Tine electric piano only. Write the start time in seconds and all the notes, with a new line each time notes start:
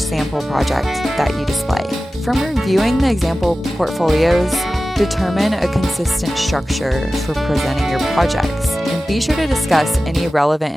Already playing: F#3 A3 D4 A4
0.40 F#3 A3 D4 A4
0.83 F#3 A3 D4 A4
1.17 F#3 A3 D4 A4
1.50 E3 A3 C#4 A4
1.70 E3 A3 C#4 A4
2.14 E3 A3 C#4 A4
2.58 E3 A3 C#4 A4
2.90 E3 A3 C#4 A4
3.23 F#3 A3 D4 A4
3.45 E3 A3 D4 A4
3.51 F#3
3.88 F#3 A3 D4 A4
4.31 F#3 A3 D4 A4
4.65 F#3 A3 D4 A4
4.98 E3 A3 C#4 A4
5.19 E3 A3 C#4 A4
5.62 E3 A3 C#4 A4
6.05 E3 A3 C#4 A4
6.38 E3 A3 C#4 A4
6.70 F#3 A3 D4 A4
6.93 F#3 A3 D4 A4
7.35 F#3 A3 D4 G4
7.40 A4
7.78 F#3 A3 D4 A4
8.10 F#3 A3 D4 A4
8.43 E3 A3 C#4 A4
8.64 E3 A3 C#4 A4
9.08 E3 A3 C#4 A4
9.51 E3 A3 C#4 A4
9.84 E3 A3 C#4 A4
10.15 F#3 A3 D4 A4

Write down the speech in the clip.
sample project that you display. From reviewing the example portfolios, determine a consistent structure for presenting your projects and be sure to discuss any relevant